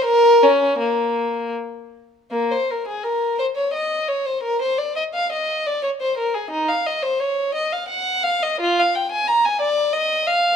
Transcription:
\new Staff \with { instrumentName = "Violin" } { \time 3/4 \key bes \minor \tempo 4 = 86 bes'8 des'8 bes4 r4 | bes16 c''16 bes'16 aes'16 bes'8 c''16 des''16 ees''8 des''16 c''16 | bes'16 c''16 d''16 ees''16 f''16 ees''8 d''16 des''16 c''16 bes'16 aes'16 | ees'16 f''16 ees''16 c''16 des''8 ees''16 f''16 ges''8 f''16 ees''16 |
f'16 f''16 g''16 aes''16 bes''16 aes''16 d''8 ees''8 f''8 | }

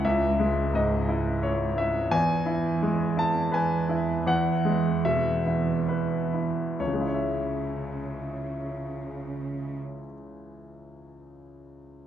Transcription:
<<
  \new Staff \with { instrumentName = "Grand piano" } { \time 3/4 \key cis \minor \tempo 4 = 72 << { e''4 dis''4 r8 e''8 | gis''4. a''8 gis''4 | fis''4 e''4 r4 | <cis, cis gis e' cis'' e''>2.~ |
<cis, cis gis e' cis'' e''>2. | } \\ { <cis, e'>8 gis8 gis,8 e'8 cis''8 e'8 | e,8 e'8 gis8 e'8 b'8 e'8 | e,8 gis8 b,8 e'8 b'8 e'8 | r2. |
r2. | } >> }
  \new Staff \with { instrumentName = "Cello section" } { \clef bass \time 3/4 \key cis \minor cis,2. | e,2.~ | e,2~ e,8 r8 | cis2.~ |
cis2. | }
>>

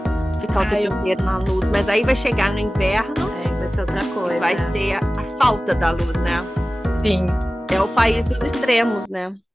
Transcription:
<<
  \new Staff \with { instrumentName = "Synth stab" } { \time 4/4 \key ees \minor \tempo 4 = 106 <bes ees' ges' bes'>8. <bes ees' ges' bes'>8. <bes ees' ges' bes'>8 <bes ees' ges' bes'>8 r16 <bes ees' ges' bes'>8. <bes ees' ges' bes'>8 | <ces' ees' aes' ces''>8. <ces' ees' aes' ces''>8. <ces' ees' aes' ces''>8 <ces' ees' aes' ces''>8 r16 <ces' ees' aes' ces''>8. <ces' ees' aes' ces''>8 | <ces' ees' aes' ces''>8. <ces' ees' aes' ces''>8. <ces' ees' aes' ces''>8 <ces' ees' aes' ces''>8 r16 <ces' ees' aes' ces''>8. <ces' ees' aes' ces''>8 | <bes ees' ges' bes'>8. <bes ees' ges' bes'>8. <bes ees' ges' bes'>8 <bes ees' ges' bes'>8 r16 <bes ees' ges' bes'>8. <bes ees' ges' bes'>8 | }
  \new Staff \with { instrumentName = "FM bass" } { \clef bass \time 4/4 \key ees \minor ees,8. des,8 r16 ces,16 r16 bes,,8. ees,8 r16 des,16 r16 | aes,,8. ges,,8 r16 ges,,16 r16 aes,,8. aes,,16 r4 | aes,,8. aes,,8 r16 ges,,16 r16 f,,8. bes,,8 r16 aes,,16 r16 | ees,8. des,8 r16 des,16 r16 ees,8. ees,16 r4 | }
  \new DrumStaff \with { instrumentName = "Drums" } \drummode { \time 4/4 <hh bd>16 hh16 hh16 bd16 hh8 hh8 <hh bd>8 <hh bd sn>16 <bd ss>16 <hh sn>16 hh16 <hh bd>8 | <hh bd>16 hh16 hh16 bd16 hh8 <hh sn>8 <hh bd>8 <hh bd>16 ss16 <hh sn>16 hh16 hh8 | <hh bd>16 hh16 hh16 bd16 hh16 hh16 hh8 <hh bd>8 <hh bd sn>16 <bd ss>16 <hh sn>16 hh16 <hh bd>8 | <hh bd>16 hh16 hh16 bd16 hh8 <hh sn>8 <hh bd>8 <hh bd>16 ss16 <hh sn>16 hh16 hh8 | }
>>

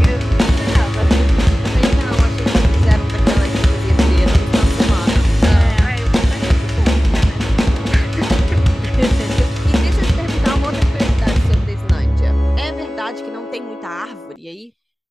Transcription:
<<
  \new Staff \with { instrumentName = "Analog synth pad" } { \time 4/4 \key cis \minor \tempo 4 = 167 <cis' e' gis' b' cis''>2~ <cis' e' gis' b' cis''>8. <cis' e' gis' b' cis''>4~ <cis' e' gis' b' cis''>16 | <cis' e' gis' b' cis''>2~ <cis' e' gis' b' cis''>8. <cis' e' gis' b' cis''>4~ <cis' e' gis' b' cis''>16 | <cis' e' gis' b' cis''>2~ <cis' e' gis' b' cis''>8. <cis' e' gis' b' cis''>4~ <cis' e' gis' b' cis''>16 | <cis' e' gis' b' cis''>2~ <cis' e' gis' b' cis''>8. r4 r16 |
<cis' e' gis' b' cis''>2~ <cis' e' gis' b' cis''>8. <cis' e' gis' b' cis''>4~ <cis' e' gis' b' cis''>16 | <cis' e' gis' b' cis''>2~ <cis' e' gis' b' cis''>8. <cis' e' gis' b' cis''>4~ <cis' e' gis' b' cis''>16 | <cis' e' gis' b' cis''>2~ <cis' e' gis' b' cis''>8. <cis' e' gis' b' cis''>4~ <cis' e' gis' b' cis''>16 | <cis' e' gis' b' cis''>2~ <cis' e' gis' b' cis''>8. r4 r16 |
<cis' e' gis' b' cis''>1~ | <cis' e' gis' b' cis''>1 | }
  \new Staff \with { instrumentName = "808-style bass" } { \clef bass \time 4/4 \key cis \minor cis,16 r8 gis,,16 r4. r16 cis,8. gis,,8 | cis,16 r8 gis,,16 r2 gis,,8 e,16 e,16 | cis,16 r8 gis,,16 r4. r16 cis,8. gis,,8 | cis,16 r8 gis,,16 r4. gis,,8 e,8 b,,16 r16 |
cis,16 r8 gis,,16 r4. r16 cis,8. gis,,8 | cis,16 r8 gis,,16 r2 gis,,8 e,16 e,16 | cis,16 r8 gis,,16 r4. r16 cis,8. gis,,8 | cis,16 r8 gis,,16 r2 gis,,8 e,16 e,16 |
cis,16 r8. cis,2 r4 | r1 | }
  \new DrumStaff \with { instrumentName = "Drums" } \drummode { \time 4/4 <bd cymr>8 cymr16 cymr16 <hho sn>16 bd16 cymr16 sn16 <bd cymr>8 cymr8 <cymr sn>8 cymr16 sn16 | <bd cymr>8 <cymr sn>8 <cymr sn>16 bd16 cymr16 sn16 <bd cymr>8 cymr16 sn16 <cymr sn>16 bd16 cymr16 cymr16 | <bd cymr>8 cymr16 cymr16 <hho sn>16 bd16 cymr16 sn16 <bd cymr>4 <cymr sn>8 cymr16 sn16 | <bd cymr>8 <hho sn>16 bd16 cymr16 <hho sn>16 bd16 cymr16 <hho sn>16 bd16 cymr8 <cymr sn>16 bd16 cymr16 cymr16 |
<bd cymr>8 cymr16 cymr16 <hho sn>16 bd16 cymr16 sn16 <bd cymr>8 cymr8 <cymr sn>8 cymr16 sn16 | <bd cymr>8 <cymr sn>8 <cymr sn>16 bd16 cymr16 sn16 <bd cymr>8 cymr16 sn16 <cymr sn>16 bd16 cymr16 cymr16 | <bd cymr>8 cymr16 cymr16 <hho sn>16 bd16 cymr16 sn16 <bd cymr>8 cymr8 <cymr sn>8 cymr16 sn16 | <bd cymr>8 <cymr sn>8 <cymr sn>16 bd16 cymr16 sn16 <bd cymr>8 <cymr sn>16 bd16 cymr16 <cymr sn>16 <bd cymr>8 |
bd4 bd4 r4 r4 | r4 r4 r4 r4 | }
>>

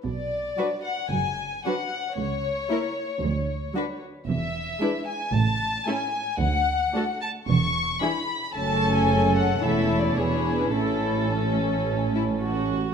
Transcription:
<<
  \new Staff \with { instrumentName = "Violin section" } { \time 4/4 \key a \major \tempo 4 = 112 d''4. fis''8 gis''4 fis''4 | cis''2.~ cis''8 r8 | e''4. gis''8 a''4 gis''4 | fis''4. a''8 cis'''4 b''4 |
a''8. gis''8. fis''8 \tuplet 3/2 { e''4 d''8 cis''4 b'8 } | a'2.~ a'8 r8 | }
  \new Staff \with { instrumentName = "Violin section" } { \time 4/4 \key a \major r4 <fis' b'>4 r4 <fis' b'>4 | r4 <e' ais'>4 r4 <fis' b'>4 | r4 <e' b'>4 r4 <e' a'>4 | r4 <fis' a'>4 r4 <e' gis'>4 |
<cis' a'>2 <e' a'>4 <e' gis'>4 | <e' a'>4 cis'4. e'8 fis'4 | }
  \new Staff \with { instrumentName = "Viola section" } { \time 4/4 \key a \major r4 <fis d'>4 r4 <fis d'>4 | r4 <ais e'>4 r4 <fis d'>4 | r4 <gis d'>4 r4 <a cis'>4 | r4 <a d'>4 r4 <e d'>4 |
<a cis'>2 <a cis'>4 <b d'>4 | cis'2.~ cis'8 r8 | }
  \new Staff \with { instrumentName = "Cello section" } { \clef bass \time 4/4 \key a \major b,4 r4 fis,4 r4 | cis,4 r4 d,4 r4 | e,4 r4 a,4 r4 | d,4 r4 e,4 r4 |
fis,2 e,4 e,4 | a,2.~ a,8 r8 | }
  \new Staff \with { instrumentName = "Double bass section" } { \clef bass \time 4/4 \key a \major b,,4 r4 fis,,4 r4 | cis,4 r4 d,4 r4 | e,,4 r4 a,,4 r4 | d,4 r4 e,,4 r4 |
fis,,2 e,,4 e,,4 | a,,2.~ a,,8 r8 | }
>>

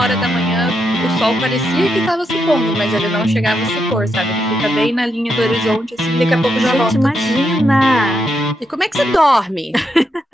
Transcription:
\new Staff \with { instrumentName = "Overdriven electric guitar" } { \clef bass \time 4/4 \key a \minor \tempo 4 = 131 g,8 f,4 a,8 f,8 a,8 c8 f,8 | a,8 r8 e4 a,8 f8 a,8 a,8 | f8 a,8 a,4 d8 r4 b,8 | a,8 r8 e4 a,8 f8 a,8 a,8 |
f8 a,8 a,4 d8 r4 b,8 | }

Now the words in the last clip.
hora da manhã, o sol parecia que estava se pondo, mas ele não chegava a se pôr, sabe? Ele fica bem na linha do horizonte, assim, e daqui a pouco já Gente, volta. imagina! E como é que você dorme?